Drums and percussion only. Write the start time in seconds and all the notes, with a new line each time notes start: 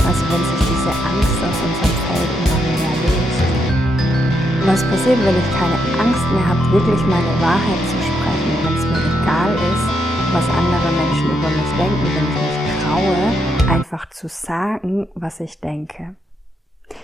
0.30 closed hi-hat
0.61 kick, snare, closed hi-hat
0.92 closed hi-hat
1.22 kick, closed hi-hat
1.53 closed hi-hat
1.84 kick, snare, closed hi-hat
2.15 closed hi-hat
2.46 kick, closed hi-hat
2.77 closed hi-hat
2.93 snare
3.08 kick, snare
3.39 mid tom
3.55 floor tom
13.60 kick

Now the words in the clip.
Also wenn sich diese Angst aus unserem Feld immer mehr löst? Was passiert, wenn ich keine Angst mehr habe, wirklich meine Wahrheit zu sprechen, wenn es mir egal ist, was andere Menschen über mich denken, wenn ich mich traue, einfach zu sagen, was ich denke?